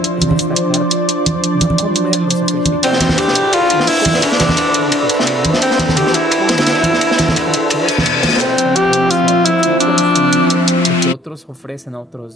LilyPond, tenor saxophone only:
\new Staff \with { instrumentName = "Tenor saxophone" } { \time 4/4 \key d \dorian \tempo 4 = 172 r1 | r1 | c'4 g'4 f'4 e'4 | d'2. r4 |
c'4 g'8 e'2~ e'8~ | e'2. r4 | c'4 g'4 f'4 e'4 | d'2. r4 | }